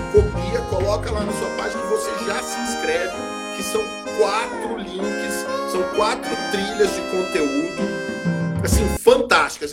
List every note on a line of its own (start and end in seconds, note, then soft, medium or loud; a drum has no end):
0.00 0.26 C4 medium
0.00 0.26 F4 medium
0.00 0.26 G#4 medium
0.00 0.34 A#4 medium
0.00 0.26 C5 medium
0.17 0.24 G#1 medium
0.17 kick medium
0.17 closed hi-hat medium
0.25 0.32 A#1 medium
0.25 snare soft
0.33 0.58 A#1 medium
0.33 0.73 C4 medium
0.33 0.72 F4 medium
0.33 0.73 G#4 medium
0.33 1.07 G#4 medium
0.33 0.73 C5 medium
0.63 muted fingered electric bass stroke soft
0.71 0.78 G#1 medium
0.79 1.05 G1 medium
0.79 1.19 C4 medium
0.79 1.19 F4 medium
0.79 1.19 G#4 medium
0.79 1.19 C5 medium
0.79 finger snap medium
1.09 1.16 D2 medium
1.19 snare medium
1.27 1.65 A#3 medium
1.27 1.66 D#4 medium
1.27 1.66 G4 medium
1.27 1.66 A#4 loud
1.27 1.76 C5 medium
1.55 1.69 G3 medium
1.55 1.69 A#3 medium
1.55 1.69 D#4 medium
1.73 1.97 A#3 medium
1.73 2.12 A#3 medium
1.73 1.97 D#4 medium
1.73 2.12 D#4 medium
1.73 1.97 G4 medium
1.73 2.12 G4 medium
1.73 2.13 A#4 medium
1.73 2.21 C#5 medium
2.03 2.17 D#4 loud
2.03 2.16 G4 loud
2.03 2.17 A#4 loud
2.19 2.58 A#3 medium
2.19 2.44 A#3 medium
2.19 2.44 D#4 medium
2.19 2.58 D#4 medium
2.19 2.44 G4 medium
2.19 2.59 G4 medium
2.19 2.59 A#4 medium
2.19 2.51 D#5 medium
2.49 2.94 G3 medium
2.49 2.94 A#3 medium
2.49 2.94 D#4 loud
2.49 2.97 G5 loud
2.67 3.05 A#3 medium
2.67 3.05 D#4 medium
2.67 3.05 G4 medium
2.67 3.06 A#4 medium
2.95 3.13 F5 medium
3.12 3.51 G#3 medium
3.12 3.20 B3 medium
3.12 3.52 D#4 medium
3.12 3.52 G#4 loud
3.12 4.05 D#5 loud
3.19 3.54 C4 medium
3.59 3.98 G#3 medium
3.59 3.98 C4 medium
3.59 3.98 D#4 medium
3.59 3.98 G#4 medium
4.05 4.44 G#3 medium
4.05 4.44 C4 medium
4.05 4.45 D#4 medium
4.05 4.45 G#4 medium
4.05 4.78 C5 medium
4.52 4.91 G#3 medium
4.52 4.91 C4 medium
4.52 4.91 D#4 medium
4.52 4.91 F4 medium
4.98 5.37 G#3 medium
4.98 5.38 C#4 medium
4.98 5.38 F4 medium
4.98 5.38 G#4 loud
4.98 5.44 C5 loud
5.29 5.42 G#3 medium
5.29 5.42 C#4 medium
5.29 5.42 F4 medium
5.44 5.84 G#3 medium
5.44 5.84 C#4 medium
5.44 5.70 C#4 medium
5.44 5.84 F4 medium
5.44 5.70 F4 medium
5.44 5.70 G#4 medium
5.44 5.84 G#4 medium
5.44 5.90 C#5 medium
5.76 5.89 D#4 loud
5.76 5.89 G4 loud
5.76 5.89 A#4 loud
5.91 6.30 G#3 medium
5.91 6.31 C#4 medium
5.91 6.17 C#4 medium
5.91 6.31 F4 medium
5.91 6.17 F4 medium
5.91 6.31 G#4 medium
5.91 6.17 G#4 medium
5.91 6.07 D#5 medium
6.22 6.66 F3 medium
6.22 6.66 G#3 medium
6.22 6.66 D#4 loud
6.22 6.72 G5 loud
6.38 6.77 G#3 medium
6.38 6.77 C#4 medium
6.38 6.46 E4 medium
6.38 6.77 G#4 medium
6.44 6.80 F4 medium
6.70 6.89 F5 medium
6.85 7.24 G3 loud
6.85 7.24 C4 medium
6.85 7.24 E4 medium
6.85 7.24 G4 loud
6.85 7.81 E5 loud
7.31 7.70 G3 medium
7.31 7.71 C4 medium
7.31 7.71 E4 medium
7.31 7.71 G4 medium
7.78 8.17 G3 medium
7.78 8.17 C4 medium
7.78 8.17 E4 medium
7.78 8.17 G4 medium
7.78 8.56 C5 medium
7.78 snare medium
8.08 high tom medium
8.25 8.64 G3 medium
8.25 8.64 C4 medium
8.25 8.65 E4 medium
8.25 8.65 A#4 medium
8.25 mid tom medium
8.40 mid tom medium
8.56 floor tom medium
8.64 floor tom medium
8.71 8.97 C#2 loud
8.71 8.97 F3 medium
8.71 8.97 G#3 medium
8.71 8.97 C#4 medium
8.71 8.97 F4 medium
8.71 8.97 G#4 loud
8.71 8.97 C5 medium
8.71 kick loud
8.71 snare loud
8.71 closed hi-hat medium